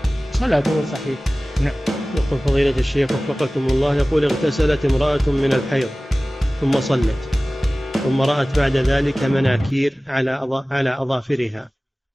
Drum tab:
RD |x-x-x-x-x-x-x-x-|x-x-x-x-x-x-x-x-|x-x-x-x-x-x-x-x-|x-x-x-x-x-x-----|
SD |----o-o-----o---|----o-------o---|---oo-------o---|----o-------o---|
T1 |----------------|----------------|----------------|-------------o--|
T2 |----------------|----------------|----------------|--------------o-|
FT |----------------|----------------|----------------|---------------o|
BD |o-o-----o-o---o-|o-o-----o-o---o-|o-o-----o-o---o-|o-o-----o-o-----|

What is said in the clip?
صلاته صحيحة. نعم. يقول فضيلة الشيخ وفقكم الله يقول اغتسلت امرأة من الحيض ثم صلت ثم رأت بعد ذلك مناكير على على أظافرها